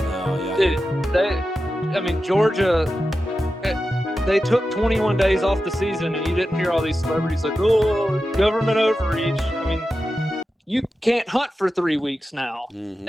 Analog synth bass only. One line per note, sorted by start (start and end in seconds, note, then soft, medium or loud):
0.00 0.11 C#2 medium
0.26 0.37 C#3 loud
0.65 0.76 C#2 loud
0.91 1.02 C#3 medium
1.04 1.15 C#2 loud
1.30 1.41 C#2 loud
1.56 1.67 D#2 loud
1.82 1.93 D#3 medium
2.08 2.19 D#2 loud
2.34 2.46 D#3 loud
2.73 2.85 D#2 medium
3.00 3.11 D#3 loud
3.13 3.24 D#2 loud
3.39 3.50 D#2 loud
3.65 3.76 B1 loud
3.91 4.02 B2 loud
4.17 4.28 B1 loud
4.43 4.54 B2 loud
4.82 4.93 B1 loud
5.08 5.19 B2 loud
5.21 5.32 B1 loud
5.47 5.58 B1 loud
5.73 5.85 E2 loud
6.00 6.11 E3 medium
6.26 6.37 E2 loud
6.52 6.63 E3 medium
6.91 7.02 E2 loud
7.17 7.28 E3 loud
7.30 7.41 E2 loud
7.56 7.67 E2 loud
7.82 7.93 C#2 loud
8.08 8.19 C#3 loud
8.34 8.45 C#2 loud
8.60 8.72 C#3 loud
8.99 9.11 C#2 loud
9.26 9.37 C#3 loud
9.39 9.50 C#2 loud
9.65 9.76 C#2 loud
9.91 10.02 D#2 loud
10.17 10.28 D#3 medium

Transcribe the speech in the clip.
No, yeah, dude, they i mean georgia eh, they took 21 days off the season and you didn't hear all these celebrities like oh government overreach i mean you can't hunt for three weeks now Mhm.